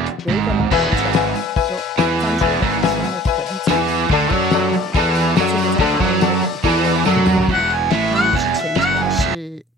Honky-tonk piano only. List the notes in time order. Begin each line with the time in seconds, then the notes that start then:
0.72 B4 E5 G#5
1.15 B4 E5 G#5
1.56 B4 E5 G#5
1.98 B4 E5 G#5
2.41 B4 E5 G#5
2.83 B4 E5 G#5
3.27 B4 E5 G#5
3.70 B4 E5 G#5
4.13 A4 D5 A5
4.53 A4 D5 A5
4.96 A4 D5 A5
5.40 A4 D5 F#5
5.80 A4 D5 A5
6.22 A4 D5 A5
6.64 A4 D5 A5
7.06 A4 D5 A5